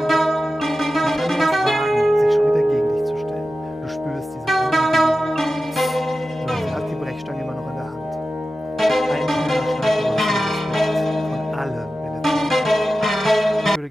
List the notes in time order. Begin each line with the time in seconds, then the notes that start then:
Already playing: D#2 D#3
0.09 D#4
0.61 C#4
0.79 C#4
0.95 D#4
1.06 C#4
1.18 B3
1.29 C#4
1.40 D#4
1.52 F#4
1.66 G#4
4.47 F#4
4.72 D#4
4.93 D#4
5.38 C#4
5.76 B3
6.48 G#3
7.88 D#2 D#3
8.79 G#3
8.89 B3
9.28 C#4
9.48 B3
9.82 G#3
10.18 G3
10.34 F#3
10.73 G#3
12.24 C#4
12.50 B3
12.65 G#3
13.03 F#3
13.25 G#3
13.65 F#3